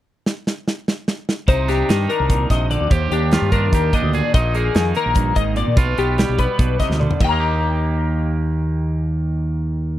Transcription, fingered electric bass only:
\new Staff \with { instrumentName = "Fingered electric bass" } { \clef bass \time 7/8 \key ees \major \tempo 4 = 147 r2. r8 | c,4 g,8 r16 c,8. bes,,8. d,16 | ees,8 ees,8. g,8. ees,8 r16 d,8 r16 | bes,,4 f,8 r16 bes,,8. aes,,8. bes,16 |
b,,8 b,,8. b,,8 r16 b,,8 r16 d,8 r16 | ees,2.~ ees,8~ | ees,2.~ ees,8 | }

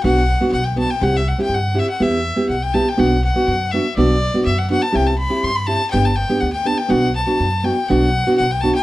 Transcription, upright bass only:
\new Staff \with { instrumentName = "Upright bass" } { \clef bass \time 2/4 \key b \phrygian \tempo 4 = 122 b,,4 b,,4 | c,4 g,4 | e,4 b,,4 | b,,4 fis,4 |
b,,4 fis,4 | c,4 g,4 | g,,4 d,4 | b,,4 fis,4 |
b,,4 b,,4 | }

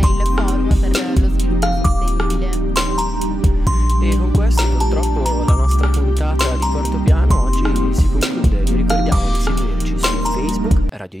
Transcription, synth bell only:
\new Staff \with { instrumentName = "Synth bell" } { \time 4/4 \key ees \lydian \tempo 4 = 132 c'''4 r2 r8 f''8 | d'''4 r4 c'''8 bes''8 r4 | c'''4 r4 bes''8 a''4 bes''8 | d'''4 r4 c'''8 bes''8 r4 |
c'''4 r2 r8 f''8 | d'''4 r4 c'''8 bes''8 r4 | }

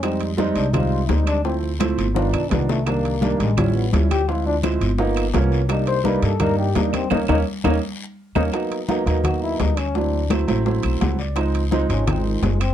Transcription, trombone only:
\new Staff \with { instrumentName = "Trombone" } { \time 4/4 \key c \minor \tempo 4 = 169 c'8 r4 d'8 f'4 ees'8 d'8 | c'8 r4. f'8 d'8 b8 a8 | bes4. aes8 g8 b8 e'8 g'8 | f'8 d'8 r2. |
ees'8 c''8 b'8 a'8 bes'8 g'8 ees'8 c'8 | ees'8 ees'8 r8 ees'8 r4. ees'8 | \key b \major r2 fis'8 e'8 dis'8 cis'8 | d'4 r2. |
r4. cis'8 bis8 dis8 gis8 bis8 | }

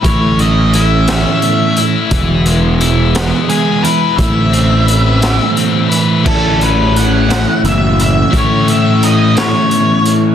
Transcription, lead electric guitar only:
\new Staff \with { instrumentName = "Lead electric guitar" } { \time 6/8 \key a \lydian \tempo 4. = 58 cis''8 dis''8 e''8 e''4 r8 | r2 gis'8 b'8 | e''2 r4 | a'8 b'8 fis''4 e''8 e''8 |
cis''8 e''8 dis''8 cis''4 r8 | }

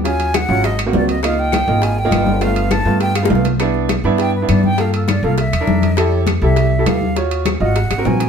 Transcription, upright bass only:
\new Staff \with { instrumentName = "Upright bass" } { \clef bass \time 4/4 \key g \mixolydian \tempo 4 = 202 ees,4. aes,,4. des,4~ | des,4. aes,,4. g,,4~ | g,,4. g,4. c,4~ | c,4. g,4. g,4~ |
g,4. c,4 e,8 f,4~ | f,4. c,4. ees,4~ | ees,4. aes,,4 aes,,8 bes,,4 | }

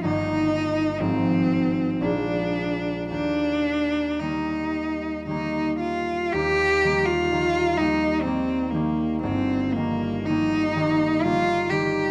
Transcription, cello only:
\new Staff \with { instrumentName = "Cello" } { \time 3/4 \key ees \major \tempo 4 = 60 ees'4 c'4 d'4 | d'4 ees'4 ees'8 f'8 | g'8. f'8. ees'8 c'8 bes8 | c'8 bes8 ees'4 f'8 g'8 | }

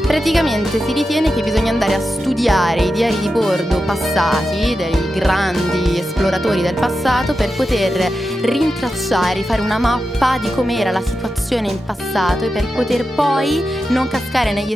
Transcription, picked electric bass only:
\new Staff \with { instrumentName = "Picked electric bass" } { \clef bass \time 4/4 \key bes \major \tempo 4 = 98 g,,8 g,,8 g,,8 g,8 g,,8 g,,8 g,,8 d,8 | ees,8 ees,8 ees,8 ees8 ees,8 ees,8 ees,8 d,8 | ees,8 ees,8 ees,8 ees8 ees,8 ees,8 ees,8 a,,8 | bes,,8 bes,,8 bes,,8 bes,8 bes,,8 bes,,8 bes,,8 a,,8 |
bes,,8 bes,,8 bes,,8 bes,8 bes,,8 bes,,8 bes,,8 d,8 | ees,8 ees,8 ees,8 ees8 ees,8 ees,8 ees,8 d,8 | }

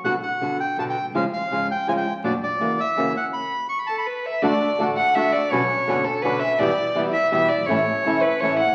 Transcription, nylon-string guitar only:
\new Staff \with { instrumentName = "Nylon-string guitar" } { \time 3/4 \key b \minor \tempo 4 = 165 <b, d b d' fis'>16 r8. <b, d b d' fis'>8 r8 <b, d b d' fis'>8 r8 | <cis eis gis cis' eis'>16 r8. <cis eis gis cis' eis'>8 r8 <cis eis gis cis' eis'>8 r8 | <b, fis b d' fis'>16 r8. <cis e ais cis' fis'>8 r8 <cis e ais cis' fis'>8 r8 | r2. |
\key d \major <d a d' fis'>16 r8. <d a d' fis'>8 r8 <d a d' fis'>8 r8 | <b, d b cis' fis'>16 r8. <b, d b cis' fis'>8 r8 <b, d b cis' fis'>8 r8 | <b, e g b e'>16 r8. <b, e g b e'>8 r8 <b, e g b e'>8 r8 | <e a cis' e'>16 r8. <e a cis' e'>8 r8 <e a cis' e'>8 r8 | }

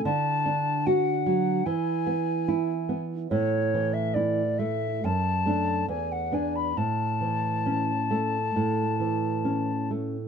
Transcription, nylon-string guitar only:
\new Staff \with { instrumentName = "Nylon-string guitar" } { \time 4/4 \key a \major \tempo 4 = 70 d8 d'8 fis'8 fis8 e8 b8 e'8 b8 | a,8 e8 e'8 a8 fis,8 <a d'>8 e,8 <b d'>8 | a,8 e8 cis'8 a8 a,8 e8 cis'8 a8 | }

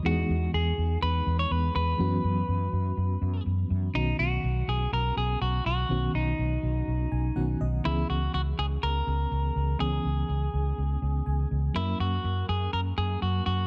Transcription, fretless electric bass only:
\new Staff \with { instrumentName = "Fretless electric bass" } { \clef bass \time 4/4 \key b \major \tempo 4 = 123 e,8 e,8 e,8 e,8 e,8 e,8 e,8 e,8 | fis,8 fis,8 fis,8 fis,8 fis,8 fis,8 fis,8 fis,8 | b,,8 b,,8 b,,8 b,,8 b,,8 b,,8 b,,8 b,,8 | b,,8 b,,8 b,,8 b,,8 b,,8 b,,8 b,,8 b,,8 |
cis,8 cis,8 cis,8 cis,8 cis,8 cis,8 cis,8 cis,8 | cis,8 cis,8 cis,8 cis,8 cis,8 cis,8 cis,8 cis,8 | fis,8 fis,8 fis,8 fis,8 fis,8 fis,8 fis,8 fis,8 | }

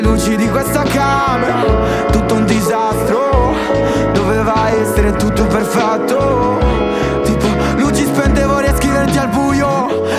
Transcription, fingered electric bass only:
\new Staff \with { instrumentName = "Fingered electric bass" } { \clef bass \time 4/4 \key ais \phrygian \tempo 4 = 73 ais,,16 r16 ais,,16 ais,,8 r16 ais,,16 ais,16 ais,,16 r16 ais,,8 r8 ais,,16 r16 | gis,,16 r16 gis,,16 gis,,8 r16 gis,,16 gis,16 r16 gis,,16 gis,16 r8. gis,,16 gis,16 | cis,16 r16 cis,16 cis,8 r16 cis,16 cis16 cis,16 r16 cis,8 r8 fis,,16 r16 | }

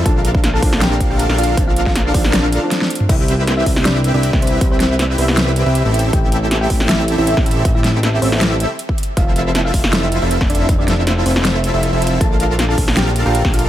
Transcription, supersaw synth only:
\new Staff \with { instrumentName = "Supersaw synth" } { \time 4/4 \key c \major \tempo 4 = 158 <d' a' bes'>4. <d' f' a' bes' f''>4~ <d' f' a' bes' f''>16 <d' f' a' bes' f''>8 <d' f' a' bes' f''>8. | <d' f' bes' f''>4. r2 r8 | <c' e' g' b' e''>4. <c' e' e''>4~ <c' e' e''>16 <c' e' g' b' e''>8 <c' e' g' b'>8. | <c' e' g' e''>4. <c' e' g' b' e''>4~ <c' e' g' b' e''>16 <c' e' g' b' e''>8 <c' e' g' a' e''>8. |
<c' e' g' a' e''>4. <c' e' a' e''>4~ <c' e' a' e''>16 <c' e' g' a' e''>8 r8. | <e' e''>4. <c' e' g' a' e''>4~ <c' e' g' a' e''>16 r4 r16 | <c' e' f' a' e''>4. r4 r16 <c' e' f' a' e''>8 <c' e' f' a' e''>8. | r4. <c' e' f' a' e''>4~ <c' e' f' a' e''>16 <c' e' f' a' e''>8 <c' e' f' a' e''>8. |
<f' a' f''>4. <a' bes'>4~ <a' bes'>16 <d' f' a' bes' f''>8 <d' f' a' bes' f''>8. | }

